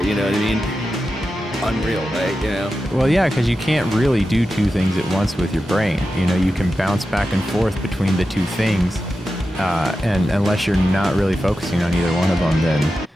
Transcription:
<<
  \new Staff \with { instrumentName = "Lead electric guitar" } { \time 4/4 \key c \minor \tempo 4 = 202 <g g'>8 <f f'>8 <f f'>8 <ees' ees''>8 <f f'>8. <g g'>16 <f f'>8. <g g'>16 | <f f'>8 <aes aes'>8 <bes bes'>2 <ees' ees''>8 <f f'>8 | r1 | r1 |
r1 | r1 | r1 | r1 |
r1 | r1 | r8 f''4 ees''8 c''8 bes'8 f'8 ees'8 | }
  \new Staff \with { instrumentName = "Distorted electric guitar" } { \clef bass \time 4/4 \key c \minor c4 g8 c4 bes,8 c8 c8 | f4 c4 ees4 c4 | <c g c'>4 <c g>8 r8 <c g>8 r8 <c g>8 r8 | <bes, f bes>4 <bes, f>8 r8 <bes, f>8 r8 <bes, f>8 r8 |
<ees bes ees'>4 <ees bes>8 r8 <ees bes>8 r8 <ees bes>8 r8 | <f, c f>4 <f, c>8 r8 <f, c>8 r8 <f, c>8 r8 | <c g c'>4 <c g>8 r8 <c g>8 r8 <c g>8 r8 | <bes, f bes>4 <bes, f>8 r8 <bes, f>8 r8 <bes, f>8 r8 |
<ees bes ees'>4 <ees bes>8 r8 <ees bes>8 r8 <ees bes>8 r8 | <f, c f>4 <f, c>8 r8 <f, c>8 r8 <f, c>8 r8 | <f, c f>4 <f, c f>4 <f, c f>4 <f, c f>4 | }
  \new Staff \with { instrumentName = "Distorted electric guitar" } { \clef bass \time 4/4 \key c \minor c4 g8 c4 bes,8 c8 c8 | f4 c4 ees4 c4 | <c g c'>4 <c g>8 r8 <c g>8 r8 <c g>8 r8 | <bes, f bes>4 <bes, f>8 r8 <bes, f>8 r8 <bes, f>8 r8 |
<ees bes ees'>4 <ees bes>8 r8 <ees bes>8 r8 <ees bes>8 r8 | <f, c f>4 <f, c>8 r8 <f, c>8 r8 <f, c>8 r8 | <c g c'>4 <c g>8 r8 <c g>8 r8 <c g>8 r8 | <bes, f bes>4 <bes, f>8 r8 <bes, f>8 r8 <bes, f>8 r8 |
<ees bes ees'>4 <ees bes>8 r8 <ees bes>8 r8 <ees bes>8 r8 | <f, c f>4 <f, c>8 r8 <f, c>8 r8 <f, c>8 r8 | <f, c f>4 <f, c f>4 <f, c f>4 <f, c f>4 | }
  \new Staff \with { instrumentName = "Overdriven electric guitar" } { \clef bass \time 4/4 \key c \minor c4 g8 c4 bes,8 c8 c8 | f4 c4 ees4 c4 | r1 | r1 |
r1 | r1 | r1 | r1 |
r1 | r1 | <f, c f>2~ <f, c f>8 <f, c f>8 <f, c f>4 | }
  \new Staff \with { instrumentName = "Picked electric bass" } { \clef bass \time 4/4 \key c \minor c,4 g,8 c,4 bes,,8 c,8 c,8 | f,4 c,4 ees,4 c,4 | c,8 c,8 c,4 c,8 c,8 c,8 bes,,8 | bes,,4 bes,,4 aes,,8 bes,,8 bes,,8 ees,8 |
ees,8 ees,8 ees,4 ees,8 ees,8 ees,8 e,8 | f,,4 f,,4 ees,8 f,,8 f,,8 bes,,8 | c,8 c,8 c,4 c,8 c,8 c,8 bes,,8 | bes,,4 bes,,4 aes,,8 bes,,8 bes,,8 ees,8 |
ees,8 ees,8 ees,4 ees,8 ees,8 ees,8 c,8 | f,,4 f,,4 ees,8 f,,8 f,,8 ees,8 | f,,8 f,,8 f,,8 f,,8 f,,8 f,,8 f,,8 f,,8 | }
  \new DrumStaff \with { instrumentName = "Drums" } \drummode { \time 4/4 <cymc bd>4 <cymc sn>8 bd8 <cymc bd>4 <cymc sn>8 bd8 | <cymc bd>4 <cymc sn>8 bd8 <cymc bd>4 sn8 sn8 | <hho bd>8 hho8 <hho sn>8 <hho bd>8 <hho bd>8 <hho bd>8 <hho sn>8 <hho bd>8 | hho8 hho8 <hho sn>8 <hho bd>8 <hho bd>8 <hho bd>8 <hho sn>8 <hho bd>8 |
hho8 hho8 <hho sn>8 <hho bd>8 <hho bd>8 <hho bd>8 <hho sn>8 hho8 | <hho bd>8 hho8 <hho sn>8 <hho bd>8 <hho bd>8 <hho bd>8 <hho sn>8 hho8 | <cymc bd>8 hho8 <hho sn>8 <hho bd>8 <hho bd>8 <hho bd>8 <hho sn>8 <hho bd>8 | hho8 hho8 <hho sn>8 <hho bd>8 <hho bd>8 <hho bd>8 <hho sn>8 <hho bd>8 |
hho8 hho8 <hho sn>8 <hho bd>8 <hho bd>8 <hho bd>8 <hho sn>8 hho8 | <hho bd>8 hho8 <hho sn>8 <hho bd>8 <hho bd>8 <hho bd>8 <hho sn>8 sn8 | <cymc bd>4 <cymc sn>8 bd8 <cymc bd>4 <cymc sn>8 bd8 | }
>>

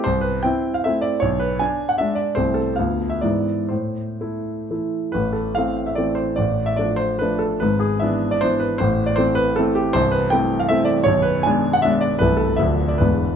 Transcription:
<<
  \new Staff \with { instrumentName = "Grand piano" } { \time 3/4 \key a \minor \tempo 4 = 151 c''8 b'8 g''8. f''16 e''8 d''8 | cis''8 b'8 gis''8. fis''16 e''8 d''8 | c''8 a'8 f''8. e''16 d''4 | c''2~ c''8 r8 |
b'8 a'8 f''8. e''16 d''8 c''8 | d''8. e''16 d''8 c''8 b'8 a'8 | b'8 gis'8 e''8. d''16 c''8 b'8 | c''8. d''16 c''8 b'8 a'8 g'8 |
c''8 b'8 g''8. f''16 e''8 d''8 | cis''8 b'8 gis''8. fis''16 e''8 d''8 | b'8 a'8 e''8. d''16 b'4 | }
  \new Staff \with { instrumentName = "Grand piano" } { \time 3/4 \key a \minor c,4 <c' e'>4 <a c' e'>4 | b,,4 d'4 <gis d'>4 | <c, a c' e'>4 <d, a b f'>4 <gis, e b e'>4 | a,4 <a e'>4 <e a e'>4 |
<a,, a,>4 <e a c'>4 <e a c'>4 | <a,, a,>4 <f a d'>4 <f a d'>4 | <gis,, gis,>4 <e b d'>4 <e b d'>4 | <a,, a,>4 <e a c'>4 <e a c'>4 |
<c,, c,>4 <e a c'>4 <e a c'>4 | <b,,, b,,>4 <gis b d'>4 <gis b d'>4 | <c,, c, e a e'>4 <d,, d, f a d'>4 <e,, e, e gis d'>4 | }
>>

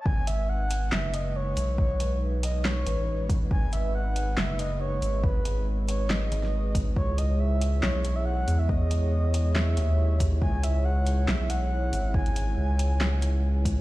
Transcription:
<<
  \new Staff \with { instrumentName = "Soft synth lead" } { \time 4/4 \key gis \minor \tempo 4 = 139 gis''8 e''8 fis''4 e''8 dis''8 cis''4 | cis''4 r8 dis''8 cis''4. r8 | gis''8 e''8 fis''4 e''8 dis''8 cis''4 | b'4 r8 cis''8 dis''4. r8 |
cis''8 dis''8 e''4 cis''8. e''16 fis''8. e''16 | dis''2 e''4. r8 | gis''8 e''8 fis''4 e''8 fis''4. | gis''2. r4 | }
  \new Staff \with { instrumentName = "Analog synth pad" } { \time 4/4 \key gis \minor << { <dis' b'>1~ | <dis' b'>1~ | <dis' b'>1~ | <dis' b'>1 |
<e' cis''>1~ | <e' cis''>1~ | <e' cis''>1~ | <e' cis''>1 | } \\ { gis1~ | gis1~ | gis1~ | gis1~ |
gis1~ | gis1~ | gis1~ | gis1 | } >> }
  \new Staff \with { instrumentName = "Sub bass" } { \clef bass \time 4/4 \key gis \minor gis,,2 fis,,4. b,,8~ | b,,2~ b,,8 a,,4. | gis,,2 fis,,4. gis,,8~ | gis,,2~ gis,,8 gis,,4. |
cis,2 b,,4. e,8~ | e,2~ e,8 dis,4. | cis,2 b,,4. gis,,8~ | gis,,4 cis,2. | }
  \new DrumStaff \with { instrumentName = "Drums" } \drummode { \time 4/4 bd8 hh8 r8 hh8 <hc sn>8 hh8 r8 hho8 | bd8 hh8 r8 hh8 <hc sn>8 hh8 r8 <hho bd>8 | bd8 hh8 r8 hh8 <hc sn>8 hh8 r8 hho8 | bd8 hh8 r8 hh8 <hc sn>8 hh16 sn16 r8 <hho bd>8 |
bd8 hh8 r8 hh8 <hc sn>8 hh8 r8 hho8 | bd8 hh8 r8 hh8 <hc sn>8 hh8 r8 <hho bd>8 | bd8 hh8 r8 hh8 <hc sn>8 hh8 r8 hho8 | bd16 hh16 hh8 r8 hh8 <hc sn>8 hh8 r8 <hho bd>8 | }
>>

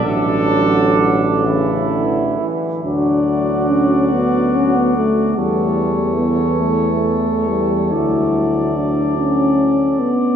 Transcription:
<<
  \new Staff \with { instrumentName = "Cornet" } { \time 6/8 \key d \major \tempo 4. = 47 a'4. r4. | d''2. | cis''2. | d''2. | }
  \new Staff \with { instrumentName = "Flugelhorn" } { \time 6/8 \key d \major d'4. e'4 r8 | fis'2. | a'2.~ | a'2~ a'8 r8 | }
  \new Staff \with { instrumentName = "Euphonium" } { \time 6/8 \key d \major fis4. e4 r8 | d'4 cis'8 b8 cis'16 b16 a8 | g4 b8 a4 g8 | e'4 d'8 cis'4 b8 | }
  \new Staff \with { instrumentName = "Trombone" } { \clef bass \time 6/8 \key d \major d4. cis8 d8 e8 | fis2. | e2. | fis2~ fis8 r8 | }
  \new Staff \with { instrumentName = "Tuba" } { \clef bass \time 6/8 \key d \major a,,2~ a,,8 r8 | d,2. | e,2. | d,2~ d,8 r8 | }
>>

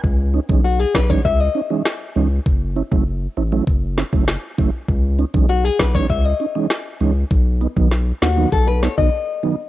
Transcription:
<<
  \new Staff \with { instrumentName = "Nylon-string guitar" } { \time 4/4 \key cis \minor \tempo 4 = 99 r4 fis'16 gis'16 b'16 cis''16 e''16 dis''4. r16 | r1 | r4 fis'16 gis'16 b'16 cis''16 e''16 dis''4. r16 | r4. fis'8 a'16 b'16 cis''16 dis''4~ dis''16 | }
  \new Staff \with { instrumentName = "Tonewheel organ" } { \time 4/4 \key cis \minor r8 <cis' dis'>16 <e gis cis' dis'>16 r8 <cis' dis'>16 <e gis cis' dis'>16 r8 <cis' dis'>16 <e gis cis' dis'>16 r8 <e gis cis' dis'>16 r16 | r8 <cis' e'>16 <fis a cis' e'>16 r8 <cis' e'>16 <fis a cis' e'>16 r8 <cis' e'>16 <fis a cis' e'>16 r8 <fis a cis' e'>16 r16 | r8 <cis' dis'>16 <e gis cis' dis'>16 r8 <cis' dis'>16 <e gis cis' dis'>16 r8 <cis' dis'>16 <e gis cis' dis'>16 r8 <e gis cis' dis'>16 r16 | r8 <b dis'>16 <dis fis b dis'>16 r8 <b dis'>16 <dis fis b dis'>16 r8 <b dis'>16 <dis fis b dis'>16 r8 <dis fis b dis'>16 r16 | }
  \new Staff \with { instrumentName = "Sub bass" } { \clef bass \time 4/4 \key cis \minor cis,8. b,,8. b,,8 cis,8 r4 cis,8 | fis,,8. fis,,8. a,,8 fis,,8. fis,,8 r16 fis,,16 r16 | cis,8. b,,8. b,,8 cis,8 r4 cis,8 | b,,8. b,,8. dis,8 b,,8. b,,16 r4 | }
  \new DrumStaff \with { instrumentName = "Drums" } \drummode { \time 4/4 bd8. bd16 r8 <bd sn>16 bd16 bd4 <ss sn>4 | bd8. bd16 r4 bd8 sn16 bd16 <ss sn>8 bd8 | <hh bd>8 hh16 bd16 hh8 <hh bd sn>16 bd16 <hh bd>8 hh8 <hh ss sn>8 hh8 | <hh bd>8 hh16 bd16 <hh sn>8 <hh sn>8 <hh bd>8 <hh sn>16 bd16 r4 | }
>>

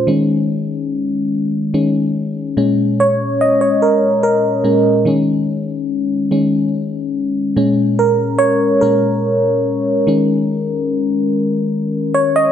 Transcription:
<<
  \new Staff \with { instrumentName = "FM electric piano" } { \time 6/8 \key ees \dorian \tempo 4. = 48 r2. | r8 des''8 ees''16 des''16 bes'8 bes'4 | r2. | r8 bes'8 des''8 bes'4.~ |
bes'4 r4. des''16 ees''16 | }
  \new Staff \with { instrumentName = "FM electric piano" } { \clef bass \time 6/8 \key ees \dorian <ees aes des'>8 r4. <ees aes des'>8 r8 | <bes, aes des'>4. r4 <bes, aes des'>8 | <ees aes des'>8 r4 <ees aes des'>8 r4 | <bes, aes des'>4. <bes, aes des'>8 r4 |
<ees aes des'>4. r4. | }
>>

